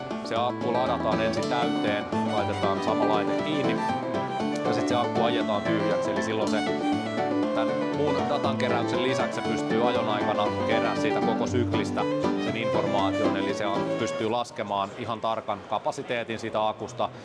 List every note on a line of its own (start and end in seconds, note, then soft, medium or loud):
0.00 0.10 A3 medium
0.00 0.23 D4 medium
0.10 0.35 B2 medium
0.10 0.35 A3 medium
0.24 0.36 D4 medium
0.36 0.84 A2 medium
0.36 0.72 A3 medium
0.50 0.84 E4 soft
0.61 0.85 E3 medium
0.61 0.85 A3 medium
0.61 0.85 C#4 medium
0.61 0.86 C#4 medium
0.61 0.86 E4 medium
0.75 1.09 G4 medium
0.86 1.34 E2 loud
0.86 1.23 C#4 medium
1.00 1.34 E4 medium
1.11 1.35 E3 medium
1.11 1.36 A3 medium
1.11 1.36 C#4 loud
1.11 1.36 E4 loud
1.11 1.37 G4 medium
1.11 1.38 C#5 medium
1.25 1.36 A3 medium
1.37 1.60 D3 medium
1.37 1.42 G3 medium
1.37 1.50 D5 medium
1.42 1.62 A3 medium
1.50 1.61 D4 medium
1.50 1.64 E5 loud
1.61 1.86 D3 medium
1.61 1.86 A3 medium
1.61 1.86 C4 medium
1.61 1.86 D4 medium
1.61 1.86 F#4 medium
1.61 2.01 F#5 medium
1.76 2.10 C4 medium
1.87 2.11 B2 loud
1.87 2.00 D4 medium
2.01 2.25 D4 medium
2.12 2.36 A2 medium
2.12 2.37 A3 medium
2.12 2.26 A5 medium
2.26 2.38 D4 medium
2.26 2.39 F#5 medium
2.37 2.86 G2 medium
2.37 2.74 G3 medium
2.37 2.51 G5 loud
2.52 2.65 F#5 medium
2.62 2.76 D3 medium
2.62 2.76 G3 medium
2.62 2.76 B3 medium
2.62 2.99 G4 medium
2.62 2.75 G4 medium
2.62 2.76 E5 medium
2.76 3.11 B3 medium
2.76 2.88 B3 medium
2.76 2.87 G4 medium
2.76 2.89 D#5 medium
2.88 3.11 D3 medium
2.88 3.25 D4 medium
2.88 3.03 D5 medium
3.02 3.15 G4 medium
3.02 3.37 G4 medium
3.13 3.37 D3 medium
3.13 3.37 G3 medium
3.13 3.38 B3 medium
3.13 3.38 G4 loud
3.13 3.26 B4 medium
3.27 3.39 D4 medium
3.27 3.40 D5 medium
3.39 3.87 C3 medium
3.39 3.75 G3 medium
3.39 3.52 E5 loud
3.52 3.87 C4 medium
3.52 3.65 D5 medium
3.63 3.77 E3 medium
3.63 3.74 A3 medium
3.63 3.77 A3 medium
3.63 3.77 C4 medium
3.63 3.74 E4 medium
3.63 4.00 E4 medium
3.63 3.76 E4 medium
3.63 3.74 C5 medium
3.63 3.77 F#5 medium
3.63 3.74 G5 loud
3.77 3.89 C4 medium
3.77 3.88 E4 medium
3.77 4.12 G4 medium
3.77 3.90 A5 loud
3.89 4.13 B2 medium
3.89 4.25 C4 medium
3.89 4.02 G5 medium
4.02 4.37 E4 medium
4.02 4.16 C5 medium
4.14 4.39 C3 medium
4.14 4.39 G3 medium
4.14 4.24 A3 medium
4.14 4.24 E4 medium
4.14 4.24 C5 medium
4.14 4.27 E5 medium
4.14 4.24 G5 loud
4.28 4.40 C4 medium
4.28 4.41 G5 medium
4.39 4.63 D3 medium
4.39 5.15 A3 medium
4.39 4.54 F#5 medium
4.53 4.64 D4 medium
4.53 4.66 D5 medium
4.64 4.78 D3 medium
4.64 4.75 A3 medium
4.64 4.78 A3 medium
4.64 4.77 D4 medium
4.64 4.78 D4 medium
4.64 4.75 F#4 medium
4.64 4.77 F#4 medium
4.64 4.79 C5 medium
4.64 4.75 D5 medium
4.64 4.75 F#5 medium
4.78 4.89 D4 medium
4.78 4.90 D4 medium
4.78 4.90 F#4 medium
4.78 4.92 E5 medium
4.90 5.38 A2 medium
4.90 5.03 D4 medium
4.90 5.05 F#5 loud
5.04 5.28 D4 medium
5.04 5.17 A4 medium
5.15 5.29 D3 medium
5.15 5.25 A3 medium
5.15 5.40 A3 medium
5.15 5.29 A3 medium
5.15 5.29 D4 loud
5.15 5.25 F#4 medium
5.15 5.28 F#4 loud
5.15 5.25 D5 loud
5.15 5.30 D5 medium
5.15 5.25 F#5 loud
5.29 5.41 D4 medium
5.29 5.41 D4 soft
5.29 5.40 F#4 medium
5.29 5.42 F#5 loud
5.40 5.89 A2 medium
5.40 5.83 A3 medium
5.40 5.67 E5 medium
5.54 5.89 C4 medium
5.65 5.90 E3 medium
5.65 5.75 A3 medium
5.65 5.90 A3 medium
5.65 5.90 C4 medium
5.65 5.76 E4 medium
5.65 6.02 E4 medium
5.65 5.90 E4 medium
5.65 5.76 C5 medium
5.65 5.79 D5 medium
5.65 5.76 A5 medium
5.79 6.14 G4 medium
5.79 6.14 C5 loud
5.91 6.15 B2 loud
5.91 6.27 C4 medium
6.05 6.39 E4 medium
6.16 6.40 C3 medium
6.16 6.26 A3 medium
6.16 6.41 A3 medium
6.16 6.26 E4 medium
6.16 6.26 C5 medium
6.16 6.27 A5 loud
6.30 6.42 C4 medium
6.41 6.66 D3 medium
6.41 6.47 G3 medium
6.47 6.67 A3 medium
6.55 6.68 F#5 loud
6.67 6.80 D3 medium
6.67 6.77 A3 medium
6.67 6.80 A3 medium
6.67 6.80 D4 medium
6.67 6.81 D4 medium
6.67 6.77 F#4 medium
6.67 6.79 F#4 medium
6.67 6.77 D5 medium
6.67 6.80 E5 medium
6.67 6.77 F#5 medium
6.80 7.04 D4 medium
6.80 6.93 D4 medium
6.80 6.92 F#4 medium
6.80 6.94 G5 loud
6.92 7.41 A2 loud
6.92 7.42 A3 medium
6.92 7.08 F#5 loud
7.06 7.16 D4 medium
7.06 7.20 E5 medium
7.17 7.30 D3 medium
7.17 7.31 A3 medium
7.17 7.27 A3 medium
7.17 7.30 D4 medium
7.17 7.31 D4 medium
7.17 7.28 F#4 medium
7.17 7.30 F#4 medium
7.17 7.33 D5 medium
7.17 7.28 D5 medium
7.17 7.28 F#5 loud
7.31 7.55 D4 medium
7.31 7.43 D4 soft
7.31 7.42 F#4 medium
7.31 7.45 B4 medium
7.43 7.66 D3 medium
7.43 8.18 A3 medium
7.43 7.83 C5 loud
7.56 7.67 D4 medium
7.68 7.92 D3 medium
7.68 7.78 A3 medium
7.68 7.92 A3 medium
7.68 7.81 D4 medium
7.68 7.93 D4 medium
7.68 7.78 F#4 medium
7.68 7.93 F#4 medium
7.68 7.78 D5 medium
7.68 7.78 F#5 medium
7.81 7.92 D4 medium
7.81 7.94 B4 medium
7.93 8.18 F#2 loud
7.93 8.06 D4 medium
7.93 8.06 A4 medium
8.07 8.31 D4 medium
8.07 8.20 B4 loud
8.18 8.43 B2 medium
8.18 8.28 A3 medium
8.18 8.43 A3 medium
8.18 8.28 F#4 medium
8.18 8.31 A#4 medium
8.18 8.29 D5 medium
8.18 8.29 F#5 loud
8.32 8.44 D4 medium
8.32 8.44 B4 medium
8.43 8.92 A2 medium
8.43 8.80 A3 medium
8.43 8.56 C5 medium
8.57 8.70 B4 loud
8.68 8.82 E3 medium
8.68 8.79 A3 medium
8.68 8.82 A3 medium
8.68 8.82 C4 medium
8.68 8.79 E4 loud
8.68 8.81 E4 medium
8.68 8.82 G4 medium
8.68 9.05 G4 medium
8.68 8.79 C5 medium
8.68 8.79 A5 medium
8.82 9.17 C4 medium
8.82 8.94 C4 soft
8.82 8.94 E4 medium
8.82 8.96 A4 loud
8.94 9.19 B2 medium
8.94 9.31 E4 medium
8.94 9.07 C5 medium
9.08 9.43 G4 medium
9.08 9.21 C#5 medium
9.19 9.44 C3 medium
9.19 9.29 A3 medium
9.19 9.44 A3 medium
9.19 9.29 E4 medium
9.19 9.30 C5 medium
9.19 9.33 D5 medium
9.19 9.30 A5 medium
9.33 9.45 E4 medium
9.33 9.68 F#5 medium
9.45 9.69 D3 medium
9.45 9.81 A3 medium
9.58 9.70 D4 medium
9.70 9.83 D3 medium
9.70 9.83 A3 medium
9.70 9.80 C4 medium
9.70 9.84 C4 medium
9.70 9.95 D4 medium
9.70 9.80 F#4 medium
9.70 9.82 F#4 medium
9.70 9.80 D5 medium
9.70 9.80 A5 loud
9.83 10.18 C4 medium
9.83 9.96 C4 soft
9.83 9.95 F#4 medium
9.83 9.97 B4 medium
9.95 10.19 B2 medium
9.95 10.09 D4 medium
9.95 10.08 C5 loud
10.09 10.34 D4 medium
10.09 10.22 E4 medium
10.20 10.45 A2 medium
10.20 10.46 A3 medium
10.20 10.30 C4 medium
10.20 10.31 F#4 medium
10.20 10.33 A4 medium
10.20 10.31 D5 medium
10.20 10.31 A5 loud
10.34 10.71 D4 medium
10.34 10.47 C5 medium
10.45 10.94 G2 medium
10.45 10.82 G3 medium
10.45 10.61 B4 medium
10.60 10.94 B3 medium
10.60 10.73 C5 medium
10.70 10.95 D3 medium
10.70 10.95 G3 medium
10.70 10.81 B3 medium
10.70 10.95 B3 medium
10.70 11.08 D4 medium
10.70 10.81 G4 medium
10.70 10.95 G4 medium
10.70 10.86 D5 medium
10.70 10.81 D5 medium
10.70 10.81 G5 medium
10.85 11.19 G4 medium
10.85 10.98 D#5 medium
10.96 11.20 D3 loud
10.96 11.33 G3 medium
10.96 11.09 D5 loud
11.10 11.35 D4 medium
11.10 11.17 G4 loud
11.21 11.46 D3 medium
11.21 11.46 G3 medium
11.21 11.31 B3 medium
11.21 11.46 B3 medium
11.21 11.32 G4 medium
11.21 11.47 G4 medium
11.21 11.46 G4 medium
11.21 11.32 D5 loud
11.21 11.32 G5 loud
11.36 11.47 D4 medium
11.47 11.95 G2 medium
11.72 11.85 D3 medium
11.72 11.86 G3 medium
11.72 11.79 G3 medium
11.72 11.86 B3 medium
11.72 11.79 B3 medium
11.72 11.79 D4 medium
11.72 11.85 G4 medium
11.86 11.98 B3 medium
11.86 11.97 G4 medium
11.98 12.22 D3 medium
11.98 12.13 B4 medium
12.11 12.24 C5 medium
12.23 12.47 D3 medium
12.23 12.47 G3 medium
12.23 12.29 G3 medium
12.23 12.30 B3 medium
12.23 12.48 B3 loud
12.23 12.30 D4 medium
12.23 12.48 G4 loud
12.23 12.36 D5 medium
12.37 12.49 D#5 medium
12.48 12.97 C3 medium
12.48 12.61 E5 medium
12.61 12.75 C5 medium
12.73 12.86 E3 medium
12.73 12.87 G3 medium
12.73 12.80 G3 medium
12.73 12.87 C4 medium
12.73 12.80 C4 medium
12.73 12.85 E4 medium
12.73 12.80 E4 medium
12.73 12.88 B4 medium
12.86 12.99 C4 medium
12.86 12.98 E4 medium
12.86 13.00 D5 medium
12.98 13.47 G2 loud
12.98 13.12 E5 loud
13.12 13.26 D5 loud
13.24 13.37 E3 medium
13.24 13.37 G3 medium
13.24 13.31 G3 medium
13.24 13.38 C4 medium
13.24 13.31 C4 medium
13.24 13.36 E4 loud
13.24 13.31 E4 medium
13.24 13.37 C5 medium
13.37 13.50 C4 soft
13.37 13.49 E4 medium
13.37 13.51 B4 medium
13.49 13.98 A2 medium
13.49 13.63 C#5 medium
13.63 13.76 E4 medium
13.74 13.98 E3 medium
13.74 13.99 G3 medium
13.74 13.81 G3 medium
13.74 13.99 C#4 medium
13.74 13.81 C#4 medium
13.74 13.99 E4 medium
13.74 13.81 E4 medium
13.74 13.88 G4 medium
13.88 14.21 C#5 medium
13.99 14.21 E2 medium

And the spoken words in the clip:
se akku ladataan ensin täyteen, laitetaan sama laite kiinni ja sitten se akku ajetaan tyhjäksi, eli silloin se tämän muun datankeräyksen lisäksi se pystyy ajon aikana kerää siitä koko syklistä sen informaation, eli se on, pystyy laskemaan ihan tarkan kapasiteetin siitä akusta.